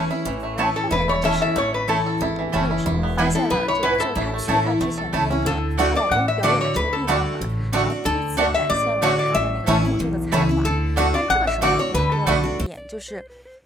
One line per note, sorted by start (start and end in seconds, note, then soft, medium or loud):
0.00 0.23 E2 medium
0.00 0.26 E3 medium
0.00 0.43 A3 medium
0.00 0.10 C#4 medium
0.00 1.23 C#4 medium
0.00 0.10 E4 medium
0.00 0.76 A4 medium
0.10 0.26 C#4 soft
0.10 0.25 E4 medium
0.10 0.59 E4 medium
0.25 0.72 A1 medium
0.25 0.88 A2 medium
0.25 1.66 E3 medium
0.43 0.88 A3 medium
0.58 0.89 E3 medium
0.58 0.68 A3 loud
0.58 0.89 A3 medium
0.58 0.90 C#4 medium
0.58 0.68 E4 loud
0.58 0.91 E4 medium
0.58 0.90 E4 medium
0.58 0.68 C#5 loud
0.58 0.68 A5 loud
0.76 0.92 A4 medium
0.76 1.21 A4 medium
0.91 1.37 E1 medium
0.91 1.53 E2 medium
0.91 2.21 E4 medium
0.91 1.07 B4 loud
1.08 1.53 A3 medium
1.08 1.24 C#5 medium
1.23 1.54 E3 medium
1.23 1.33 A3 medium
1.23 1.54 A3 medium
1.23 1.70 C#4 medium
1.23 1.55 C#4 medium
1.23 1.33 E4 medium
1.23 1.55 E4 medium
1.23 1.33 C#5 loud
1.23 1.40 E5 loud
1.23 1.33 A5 loud
1.41 1.86 A4 medium
1.41 1.57 E5 loud
1.56 2.02 A1 medium
1.56 2.18 A2 medium
1.56 1.88 A3 medium
1.56 1.74 C#5 loud
1.74 1.89 B4 medium
1.88 2.19 E3 medium
1.88 1.98 A3 medium
1.88 2.19 A3 medium
1.88 2.35 A3 medium
1.88 2.20 C#4 medium
1.88 1.98 E4 medium
1.88 2.20 E4 medium
1.88 2.71 A4 medium
1.88 1.98 C#5 medium
1.88 1.98 A5 loud
2.06 2.51 A4 medium
2.21 2.49 G#1 medium
2.21 2.83 E2 medium
2.21 2.70 E4 medium
2.39 3.79 E3 medium
2.52 2.81 F#1 medium
2.52 2.84 E3 medium
2.52 2.62 A3 medium
2.52 2.84 A3 medium
2.52 2.85 C#4 medium
2.52 2.86 C#4 medium
2.52 2.63 E4 medium
2.52 2.85 E4 medium
2.52 2.63 C#5 medium
2.52 2.63 A5 loud
2.71 2.86 E4 medium
2.86 3.32 E1 medium
2.86 3.48 E2 loud
2.86 3.19 E4 medium
3.03 3.48 B3 medium
3.18 3.35 E3 medium
3.18 3.35 G#3 medium
3.18 3.28 B3 loud
3.18 3.35 B3 medium
3.18 3.28 E4 loud
3.18 3.35 E4 medium
3.18 3.34 E4 medium
3.18 3.28 B4 loud
3.18 3.28 G#5 loud
3.35 3.51 B3 medium
3.35 3.50 E4 medium
3.35 3.67 E4 medium
3.35 3.49 A4 medium
3.50 3.97 B1 medium
3.50 3.82 F#2 medium
3.50 3.97 B3 medium
3.50 3.68 B4 loud
3.68 3.83 E4 medium
3.68 3.84 C#5 loud
3.83 4.14 G#2 medium
3.83 3.93 B3 medium
3.83 3.93 E4 medium
3.83 4.00 E4 medium
3.83 3.99 B4 loud
3.83 3.93 B4 medium
3.83 3.93 G#5 loud
4.00 4.16 E4 medium
4.00 5.26 A4 medium
4.15 4.39 A1 medium
4.15 4.78 A2 medium
4.15 4.62 E4 medium
4.34 4.78 A3 medium
4.48 4.76 A1 medium
4.48 4.79 E3 medium
4.48 4.58 A3 medium
4.48 4.79 A3 medium
4.48 4.80 C#4 medium
4.48 4.58 E4 medium
4.48 4.80 E4 medium
4.48 4.95 A4 medium
4.48 4.58 C#5 loud
4.48 4.58 A5 medium
4.66 5.11 E4 soft
4.80 5.08 B1 medium
4.80 5.43 E2 medium
4.80 5.27 A3 medium
4.98 5.43 A4 medium
5.13 5.41 C#2 medium
5.13 5.30 E3 medium
5.13 5.22 A3 medium
5.13 5.30 A3 medium
5.13 5.30 C#4 medium
5.13 5.23 E4 medium
5.13 5.46 E4 medium
5.13 5.29 E4 medium
5.13 5.23 C#5 medium
5.13 5.23 A5 loud
5.30 5.46 C#4 medium
5.30 5.46 C#4 soft
5.30 5.45 E4 medium
5.46 5.92 D2 medium
5.46 5.77 D3 loud
5.46 5.97 A4 medium
5.77 5.95 D3 medium
5.77 5.87 A3 medium
5.77 5.86 A3 medium
5.77 5.95 A3 medium
5.77 5.86 D4 medium
5.77 5.95 D4 loud
5.77 5.87 F#4 loud
5.77 5.86 F#4 medium
5.77 5.94 F#4 loud
5.77 5.88 D5 loud
5.77 5.88 F#5 loud
5.95 6.11 D4 medium
5.95 6.10 F#4 medium
5.95 6.12 D5 loud
6.11 6.57 A1 medium
6.11 6.73 A2 medium
6.11 6.28 F#5 loud
6.28 6.43 E5 medium
6.43 6.74 D3 medium
6.43 6.52 A3 loud
6.43 6.74 A3 medium
6.43 6.51 A3 medium
6.43 6.74 D4 medium
6.43 6.51 D4 medium
6.43 6.53 F#4 loud
6.43 6.75 F#4 loud
6.43 6.51 F#4 medium
6.43 6.59 D5 loud
6.43 6.53 D5 medium
6.43 6.53 F#5 medium
6.61 6.75 C#5 medium
6.76 7.22 D2 medium
6.76 7.07 D3 loud
6.76 6.93 B4 medium
6.93 7.54 A4 medium
7.07 7.39 D3 medium
7.07 7.17 A3 loud
7.07 7.16 A3 medium
7.07 7.39 A3 medium
7.07 7.39 D4 medium
7.07 7.16 D4 medium
7.07 7.17 F#4 medium
7.07 7.16 F#4 medium
7.07 7.40 F#4 loud
7.07 7.17 D5 loud
7.07 7.18 F#5 loud
7.41 7.87 A1 medium
7.41 8.03 A2 medium
7.73 7.89 D3 medium
7.73 7.82 A3 medium
7.73 7.89 A3 loud
7.73 7.81 A3 medium
7.73 7.90 D4 loud
7.73 7.81 D4 medium
7.73 7.82 F#4 medium
7.73 7.89 F#4 medium
7.73 7.81 F#4 medium
7.73 7.83 D5 loud
7.73 7.83 F#5 medium
7.90 8.05 D4 soft
7.90 8.05 F#4 medium
8.05 8.52 D2 medium
8.05 8.36 D3 loud
8.05 8.35 A4 medium
8.37 8.68 D3 medium
8.37 8.47 A3 medium
8.37 8.69 A3 medium
8.37 8.46 A3 medium
8.37 8.69 D4 medium
8.37 8.46 D4 medium
8.37 8.47 F#4 loud
8.37 8.69 F#4 medium
8.37 8.46 F#4 medium
8.37 8.47 D5 loud
8.37 8.47 F#5 loud
8.54 8.69 E5 loud
8.70 9.16 A1 medium
8.70 9.32 A2 loud
8.70 9.00 D5 loud
9.02 9.33 D3 medium
9.02 9.12 A3 medium
9.02 9.34 A3 loud
9.02 9.11 A3 medium
9.02 9.34 D4 loud
9.02 9.11 D4 medium
9.02 9.12 F#4 loud
9.02 9.34 F#4 loud
9.02 9.11 F#4 medium
9.02 9.19 C#5 loud
9.02 9.12 D5 medium
9.02 9.12 F#5 loud
9.19 9.35 D5 medium
9.35 9.58 A1 medium
9.35 9.96 A2 medium
9.35 9.81 E5 medium
9.66 9.95 A1 medium
9.66 9.84 E3 medium
9.66 9.76 A3 loud
9.66 9.84 A3 loud
9.66 9.75 A3 medium
9.66 9.75 C#4 medium
9.66 9.84 C#4 loud
9.66 9.77 E4 medium
9.66 9.83 E4 loud
9.66 9.76 E4 medium
9.66 9.77 C#5 loud
9.66 9.77 A5 loud
9.85 10.00 C#4 soft
9.85 9.99 E4 medium
10.00 10.27 B1 medium
10.00 10.62 E2 medium
10.32 10.60 C#2 medium
10.32 10.49 E3 medium
10.32 10.41 A3 medium
10.32 10.40 A3 medium
10.32 10.49 A3 loud
10.32 10.40 C#4 medium
10.32 10.49 C#4 loud
10.32 10.42 E4 loud
10.32 10.40 E4 medium
10.32 10.48 E4 loud
10.32 10.42 C#5 loud
10.32 10.42 A5 medium
10.49 10.65 C#4 soft
10.49 10.64 E4 medium
10.64 11.11 D2 medium
10.64 10.96 D3 medium
10.64 11.11 A4 medium
10.96 11.13 D3 loud
10.96 11.06 A3 loud
10.96 11.05 A3 medium
10.96 11.14 A3 loud
10.96 11.05 D4 medium
10.96 11.14 D4 medium
10.96 11.06 F#4 loud
10.96 11.05 F#4 medium
10.96 11.13 F#4 loud
10.96 11.07 D5 medium
10.96 11.07 F#5 loud
11.14 11.30 D4 medium
11.14 11.29 F#4 medium
11.14 11.30 D5 loud
11.30 11.76 A1 medium
11.30 11.92 A2 medium
11.30 11.46 F#5 loud
11.47 11.62 E5 medium
11.61 11.78 D3 loud
11.61 11.71 A3 loud
11.61 11.79 A3 medium
11.61 11.70 A3 medium
11.61 11.79 D4 medium
11.61 11.70 D4 medium
11.61 11.71 F#4 medium
11.61 11.70 F#4 medium
11.61 11.78 F#4 loud
11.61 11.71 D5 loud
11.61 11.78 D5 loud
11.61 11.72 F#5 medium
11.79 11.95 D4 medium
11.79 11.94 F#4 medium
11.79 11.93 C#5 medium
11.94 12.17 D2 medium
11.94 12.25 D3 loud
11.94 12.11 B4 medium
12.12 12.66 A4 medium
12.26 12.54 B1 medium
12.26 12.43 D3 medium
12.26 12.36 A3 loud
12.26 12.43 A3 loud
12.26 12.35 A3 medium
12.26 12.44 D4 medium
12.26 12.35 D4 medium
12.26 12.36 F#4 loud
12.26 12.35 F#4 medium
12.26 12.42 F#4 loud
12.26 12.36 D5 loud
12.26 12.36 F#5 loud
12.44 12.59 D4 soft
12.44 12.58 F#4 medium
12.59 12.66 C#2 medium
12.59 12.66 A2 medium